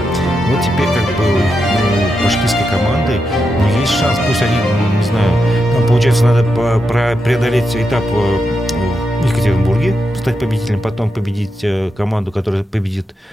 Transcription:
Already playing: F1 F2 C4 F4 A4 A5
0.25 F4
0.51 F1 F2 F4
0.79 F4 D5 D6
1.07 F1 F2 F4 C5 C6
1.21 D5 D6
1.35 F4 D#5 D#6
1.50 G5 G6
1.60 A#1 A#2 D4 F4 F5 F6
1.77 D5 D6
1.91 D4 D#5 D#6
2.18 A#1 A#2 D4 F5 F6
2.33 G5 G6
2.47 D4 F5 F6
2.71 D#2 C4 D#4
3.03 C4
3.26 A#3 C4 G4
3.30 E1 E2 C4 G4 G5
3.59 C4 A#4 A#5
3.74 D5 D6
3.85 A#3 D4 A#4 F5
3.89 F1 F2 D4 F5 F6
4.18 D4 D#5 D#6
4.45 F1 F2 C4 D#4 F4 D5
4.49 D6
4.64 C5 C6
4.78 D#4 A4 A5
5.06 A#3 D4 F4
5.10 A#1 A#2 D4 A#4 A#5
5.43 D4
5.76 A#1 A#2 D4
6.10 D4
6.45 A#1 A#2 D4
6.82 D4
7.19 A#1 A#2 D4 A#4 A#5
7.27 A#3
7.34 D4
7.40 F4
7.47 D5

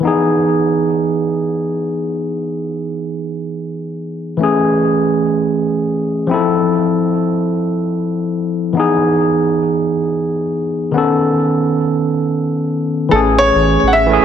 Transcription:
0.00 E3 B3
0.05 D#4 G#4
4.37 E3 A3 C#4
4.43 G#4
6.27 F3 C4
6.31 E4 A4
8.73 E3 B3
8.77 D#4 G#4
10.92 D#3 B3
10.96 C#4 A4
13.09 A1 E3 A3 A4
13.13 C#4 G#4
13.38 C#5
13.55 A1
13.83 A1
13.88 F#5
13.93 E5
14.07 E3 A3
14.11 C#4 G#4

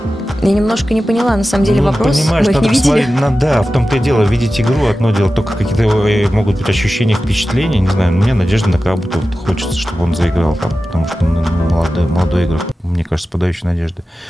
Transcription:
Already playing: E3 G3 A3 C4 E4 G4 C5 F#5
0.04 D2, high conga
0.19 muted conga, high conga, low conga
0.29 B1, kick, clap
0.43 high conga
0.54 F#1, muted conga
0.69 clap, low conga
0.79 kick, low conga
1.04 muted conga, low conga
1.18 clap
1.28 kick, high conga
1.44 muted conga
1.53 F#1, clap, high conga, low conga
1.68 A3 E4 G4 C5
1.78 kick, muted conga, high conga
1.92 A3 E4 G4 C5, clap
2.03 F#1
2.18 muted conga, high conga
2.27 B1 D3 F#3 A3 B3 F#4 D5, kick, clap
2.42 high conga
2.52 F#1 E5, muted conga
2.67 clap, low conga
2.77 F#5, kick, low conga
3.02 F#5, muted conga, low conga
3.17 clap
3.27 B1, kick, high conga
3.42 muted conga
3.51 clap, high conga
3.66 A3 D4 F#4 B4
3.76 kick, muted conga
3.91 A3 D4 F#4 B4, clap
4.01 D2, high conga
4.16 muted conga, high conga, low conga
4.26 B1 D5, kick, clap
4.41 high conga
4.51 F#1, muted conga
4.65 clap, low conga
4.76 kick, low conga
5.00 D5, muted conga, low conga
5.15 clap
5.25 B1, kick, high conga
5.40 muted conga
5.49 clap, high conga, low conga
5.65 A3 D4 F#4 B4
5.74 kick, muted conga, high conga
5.89 A3 D4 F#4 B4, clap
6.14 muted conga, high conga
6.24 B1, kick, clap
6.39 high conga
6.49 F#1, muted conga
6.64 clap, low conga
6.74 kick, low conga
6.98 muted conga, low conga
7.13 clap
7.23 B1, kick, high conga
7.39 muted conga
7.48 clap, high conga
7.63 A3 D4 F#4 B4
7.73 kick, muted conga
7.88 A3 D4 F#4 B4, clap
7.98 D2, high conga
8.12 muted conga, high conga, low conga
8.23 B1, kick, clap
8.38 high conga
8.48 F#1, muted conga
8.62 clap, low conga
8.72 kick, low conga
8.97 muted conga, low conga
9.12 clap
9.22 B1, kick, high conga
9.37 muted conga
9.46 clap, high conga, low conga
9.61 A3 D4 F#4 B4
9.72 kick, muted conga, high conga
9.86 clap
10.11 A3 D4 F#4 D5, muted conga, high conga
10.21 B1 E3 G3 C4 G4 E5, kick, clap
10.36 high conga
10.46 F#1 C5, muted conga
10.61 clap, low conga
10.70 D5, kick, low conga
10.95 E5, muted conga, low conga
11.10 clap
11.20 B1 D5, kick, high conga
11.35 muted conga
11.44 clap, high conga
11.60 A3 E4 G4 C5
11.70 kick, muted conga
11.84 A3 E4 G4 C5, clap
11.94 D2 C5, high conga
12.09 muted conga, high conga, low conga
12.19 B1, kick, clap
12.34 high conga
12.44 F#1, muted conga
12.59 clap, low conga

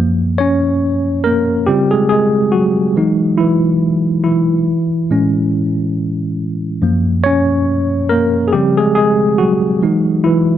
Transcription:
Already playing: F#2 F3 A#3
0.38 C#4 C#5
1.24 A#3 A#4
1.67 C#3 G3 C4 F4 G4
1.91 G#3 G#4
2.09 G#3 G#4
2.52 F#3 F#4
2.96 E3 G#3 D#4
3.38 E3 E4
4.24 E3 E4
5.10 A2 G#3 C#4
6.82 F#2 F3 A#3
7.24 C#4 C#5
8.09 A#3 A#4
8.48 G#4
8.53 C#3 F3 G3 C4 G4
8.77 G#3 G#4
8.95 G#3 G#4
9.38 F#3 F#4
9.82 E3 G#3 D#4
10.24 E3 E4

